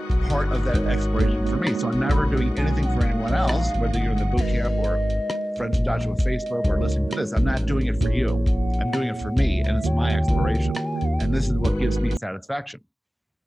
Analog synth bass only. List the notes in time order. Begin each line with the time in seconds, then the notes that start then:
0.11 B1
0.30 G1
0.75 G#1
1.93 A#1
2.11 A#1
2.57 B1
3.02 A#1
3.29 A#1
3.75 G#1
3.94 G1
4.38 G#1
5.57 A#1
5.74 A#1
6.65 C#2
7.37 B1
7.57 A1
8.02 A#1
9.20 C#2
9.38 C#2
9.85 D#2
10.29 C#2
11.02 D#2
11.21 G1
11.66 G#1